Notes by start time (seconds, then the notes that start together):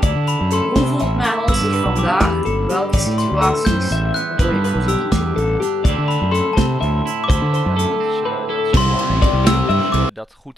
0.02 D2 D3 E4 D5, kick, closed hi-hat
0.15 D3
0.27 B5, closed hi-hat
0.41 F#2
0.51 A3 A4 C6, closed hi-hat
0.75 C3 C4 C5, kick, snare, closed hi-hat
0.99 A1 A2 E5, closed hi-hat
1.24 E4 D6, closed hi-hat
1.48 G1 G2 D3 B3 D4 B4 E6, kick, closed hi-hat
1.52 E4
1.61 G2
1.73 B4, closed hi-hat
1.86 B1
1.96 D3 G4 D6, closed hi-hat
2.20 E2 B5, kick, snare, closed hi-hat
2.45 G1 F#2 A4, closed hi-hat
2.69 G2 G4, closed hi-hat
2.93 A1 A2 G4 D5, kick, closed hi-hat
3.06 A2
3.18 C6, closed hi-hat
3.31 D2
3.41 E3 A4 E6, closed hi-hat
3.65 F#2 G3 C5 G6, kick, snare, closed hi-hat
3.90 A1 E2 E5, closed hi-hat
4.14 B3 F#6, closed hi-hat
4.38 G1 G2 D3 B3 D4 E4 B4, kick, closed hi-hat
4.52 G2
4.64 B4, closed hi-hat
4.75 B1
4.88 D3 G4 E6, closed hi-hat
5.12 E2 B3 D6, kick, snare, closed hi-hat
5.36 A1 G2 A4, closed hi-hat
5.60 D4 G4, closed hi-hat
5.84 D2 D3 A3 C4 E4 D5, kick, closed hi-hat
5.98 D3
6.08 B5, closed hi-hat
6.22 F#2
6.32 A3 A4 C6, closed hi-hat
6.53 C3 C5 A5
6.57 C4, kick, snare, closed hi-hat
6.80 D2 A2 E5, closed hi-hat
7.06 E4, closed hi-hat
7.24 D6
7.28 D2 D3 E4 C5, kick, closed hi-hat
7.42 D3
7.53 C5, closed hi-hat
7.66 F#2
7.76 A3 A4, closed hi-hat
8.00 C4
8.25 A2 B4
8.49 E4 A4
8.73 C2 C3 G3 C4 E4 G4 C5 C6, kick, crash
8.99 C4 E4 G4, ride
9.10 A1
9.21 G3 C4 E4 G4 D5, kick, ride
9.33 C2
9.44 C3 G3 C4 E4 G4 E6, snare, ride
9.67 G2 G3 C4 E4 G4 E5 E6, ride
9.92 C2 D6, ride